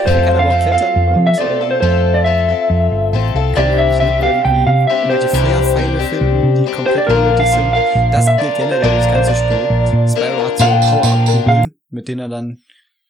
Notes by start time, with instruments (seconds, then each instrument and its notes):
0.06 fingered electric bass F2, twelve-string acoustic guitar F3 A3 C4 F4 A4, electric slide guitar C5
0.39 electric slide guitar F5
0.50 twelve-string acoustic guitar A3 C4 F4 A4
0.72 twelve-string acoustic guitar C4 F4 A4, electric slide guitar F5
0.96 fingered electric bass F2
1.16 fingered electric bass F3
1.27 electric slide guitar E5
1.38 twelve-string acoustic guitar A3 C4 F4 A4, electric slide guitar D5
1.61 twelve-string acoustic guitar C4 F4 A4
1.71 electric slide guitar C5
1.81 fingered electric bass F2, twelve-string acoustic guitar F3 A3 C4 F4 A4, electric slide guitar C5
2.14 electric slide guitar D5
2.24 twelve-string acoustic guitar A3 C4 F4 A4, electric slide guitar E5
2.49 twelve-string acoustic guitar C4 F4 A4
2.70 fingered electric bass F2
2.91 fingered electric bass G1
3.13 fingered electric bass A1, twelve-string acoustic guitar A3 C4 F4 A4
3.34 fingered electric bass C2, twelve-string acoustic guitar C4 F4 A4
3.56 fingered electric bass C2, twelve-string acoustic guitar C3 E3 G3 C4 D4 G4, electric slide guitar D5
3.78 electric slide guitar E5
4.00 twelve-string acoustic guitar G3 C4 D4 G4, electric slide guitar E5
4.21 twelve-string acoustic guitar G3 C4 D4 G4, electric slide guitar F5
4.45 fingered electric bass C2, electric slide guitar G5
4.67 fingered electric bass C3, electric slide guitar F5
4.87 twelve-string acoustic guitar G3 C4 D4 G4, electric slide guitar E5
5.10 twelve-string acoustic guitar G3 C4 D4 G4, electric slide guitar C5
5.33 fingered electric bass C2, twelve-string acoustic guitar C3 E3 G3 C4 D4 G4
5.77 twelve-string acoustic guitar G3 C4 D4 G4
5.99 twelve-string acoustic guitar G3 C4 D4 G4
6.21 fingered electric bass C2
6.43 fingered electric bass C3
6.66 twelve-string acoustic guitar G3 C4 D4 G4
6.86 twelve-string acoustic guitar G3 C4 D4 G4, electric slide guitar C5
6.98 electric slide guitar D5
7.07 fingered electric bass A#1, twelve-string acoustic guitar A#2 D3 F3 A#3 D4 A#4, electric slide guitar A#4
7.40 electric slide guitar F5
7.52 twelve-string acoustic guitar F3 A#3 D4 A#4
7.73 twelve-string acoustic guitar A#3 D4 A#4, electric slide guitar F5
7.77 twelve-string acoustic guitar F3
7.95 fingered electric bass A#1
8.17 fingered electric bass A#2
8.27 electric slide guitar E5
8.38 twelve-string acoustic guitar F3 A#3 D4 A#4, electric slide guitar D5
8.61 twelve-string acoustic guitar F3 A#3 D4 A#4
8.71 electric slide guitar C5
8.82 fingered electric bass A#1, twelve-string acoustic guitar A#2 D3 F3 A#3 D4 A#4, electric slide guitar D5
9.15 electric slide guitar C5
9.27 twelve-string acoustic guitar F3 A#3 D4 A#4, electric slide guitar D5
9.50 twelve-string acoustic guitar F3 A#3 D4 A#4
9.70 fingered electric bass A#1
9.93 fingered electric bass A#2
10.15 twelve-string acoustic guitar F3 A#3 D4 A#4
10.38 twelve-string acoustic guitar F3 A#3 D4 A#4
10.59 fingered electric bass A#2, twelve-string acoustic guitar A#2 D3 F3 A#3 D4 A#4, electric slide guitar G5, tambourine
10.82 tambourine
11.03 fingered electric bass A#2, twelve-string acoustic guitar F3 A#3 D4 A#4, tambourine
11.26 twelve-string acoustic guitar F3 A#3 D4 A#4, tambourine
11.46 fingered electric bass A#2, electric slide guitar F5